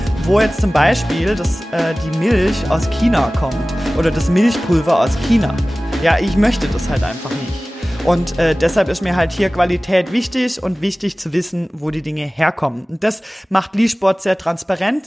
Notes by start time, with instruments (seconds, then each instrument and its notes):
Already playing: detuned saw bass F1, analog synth pad A#3 C#4 G#5, flugelhorn G#4
0.07 kick, closed hi-hat, ride bell
0.15 snare
0.23 detuned saw bass C#2, closed hi-hat, ride bell
0.41 detuned saw bass F1, snare, closed hi-hat, ride bell
0.50 snare
0.58 kick, closed hi-hat, open hi-hat, ride bell
0.76 detuned saw bass C#2, closed hi-hat, ride bell
0.85 closed hi-hat
0.92 detuned saw bass A#1, closed hi-hat, ride bell
1.02 snare, closed hi-hat
1.10 snare, closed hi-hat, ride bell
1.19 kick, snare
1.27 detuned saw bass F#1, analog synth pad A3 E4, closed hi-hat, open hi-hat, ride bell
1.36 snare
1.44 detuned saw bass F#1, kick, closed hi-hat, ride bell
1.61 closed hi-hat, ride bell
1.79 snare, closed hi-hat, ride bell
1.87 snare
1.96 flugelhorn C#5, kick, closed hi-hat, open hi-hat, ride bell
2.13 closed hi-hat, ride bell
2.31 detuned saw bass F#1, kick, closed hi-hat, ride bell
2.40 snare, closed hi-hat
2.47 flugelhorn E5, snare, closed hi-hat, ride bell
2.57 snare
2.65 detuned saw bass C#2, flugelhorn F#5, closed hi-hat, open hi-hat, ride bell
2.82 flugelhorn E5, kick, closed hi-hat, ride bell
2.91 snare
2.99 detuned saw bass A1, closed hi-hat, ride bell
3.17 detuned saw bass C#2, snare, closed hi-hat, ride bell
3.26 snare
3.34 kick, closed hi-hat, open hi-hat, ride bell
3.51 detuned saw bass A1, flugelhorn D#5, closed hi-hat, ride bell
3.60 closed hi-hat
3.69 detuned saw bass F#1, closed hi-hat, ride bell
3.78 snare, closed hi-hat
3.86 detuned saw bass F#1, snare, closed hi-hat, ride bell
3.95 kick, snare
4.03 closed hi-hat, open hi-hat, ride bell
4.12 snare
4.20 detuned saw bass F#1, flugelhorn C#5, kick, closed hi-hat, ride bell
4.38 closed hi-hat, ride bell
4.55 flugelhorn B4, snare, closed hi-hat, ride bell
4.64 snare
4.72 flugelhorn A4, kick, closed hi-hat, open hi-hat, ride bell
4.89 closed hi-hat, ride bell
5.07 detuned saw bass F#1, kick, snare, closed hi-hat, ride bell
5.15 snare, closed hi-hat
5.20 snare, closed hi-hat
5.24 snare, closed hi-hat, ride bell
5.34 snare
5.41 detuned saw bass C#2, closed hi-hat, open hi-hat, ride bell
5.58 kick, closed hi-hat, ride bell
5.67 snare
5.76 detuned saw bass A1, closed hi-hat, ride bell
5.92 detuned saw bass C#2, snare, closed hi-hat, ride bell
6.02 snare
6.10 kick, closed hi-hat, open hi-hat, ride bell
6.19 closed hi-hat
6.27 detuned saw bass F#1, snare, closed hi-hat, ride bell
6.45 snare, closed hi-hat, ride bell
6.54 snare, closed hi-hat
6.62 snare, closed hi-hat, ride bell
6.71 kick, snare
6.79 detuned saw bass E1, closed hi-hat, open hi-hat, ride bell
6.88 snare
6.96 detuned saw bass A#1, analog synth pad C4 C#4 G#4, kick, closed hi-hat, downlifter
7.13 closed hi-hat
7.31 snare, closed hi-hat
7.40 snare
7.48 kick, closed hi-hat
7.65 closed hi-hat
7.83 detuned saw bass A#1, kick, closed hi-hat
7.92 snare, closed hi-hat
8.00 snare, closed hi-hat
8.09 snare
8.17 detuned saw bass F1, closed hi-hat
8.34 closed hi-hat
8.44 snare
8.51 detuned saw bass C#2, closed hi-hat
8.69 detuned saw bass F1, snare, closed hi-hat
8.78 snare
8.86 kick, closed hi-hat
9.03 detuned saw bass C#2, closed hi-hat
9.12 closed hi-hat
9.21 detuned saw bass A#1, kick, closed hi-hat
9.30 snare, closed hi-hat
9.37 detuned saw bass A#1, snare, closed hi-hat
9.47 kick, snare
9.55 closed hi-hat
9.64 snare
9.72 detuned saw bass A#1, kick, closed hi-hat
9.89 closed hi-hat
10.07 snare, closed hi-hat
10.17 snare
10.24 kick, closed hi-hat
10.41 closed hi-hat
10.58 detuned saw bass A#1, kick, closed hi-hat
10.67 snare, closed hi-hat
10.76 snare, closed hi-hat
10.85 snare
10.93 detuned saw bass F1, closed hi-hat
11.10 closed hi-hat
11.19 snare
11.27 detuned saw bass C#2, closed hi-hat
11.37 closed hi-hat
11.45 detuned saw bass F1, snare, closed hi-hat
11.62 kick, closed hi-hat
11.79 detuned saw bass C#2, closed hi-hat
11.88 closed hi-hat
11.96 detuned saw bass A#1, kick, closed hi-hat
12.05 snare, closed hi-hat
12.13 snare, closed hi-hat
12.22 kick, snare
12.30 detuned saw bass A#1, closed hi-hat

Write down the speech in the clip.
wo jetzt zum Beispiel das, äh, die Milch aus China kommt oder das Milchpulver aus China. Ja, ich möchte das halt einfach nicht. Und äh, deshalb ist mir halt hier Qualität wichtig und wichtig zu wissen, wo die Dinge herkommen. Und das macht Lee Sport sehr transparent.